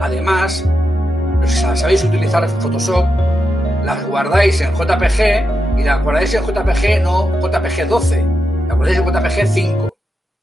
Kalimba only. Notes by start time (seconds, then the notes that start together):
Already playing: D#5
1.57 F5
1.80 D#5
2.26 C#5
2.96 F5
3.19 C#5
3.65 D#5
5.25 F5
5.49 D#5
6.88 C#5
7.33 D#5
8.95 F5
9.18 D#5
9.65 C#5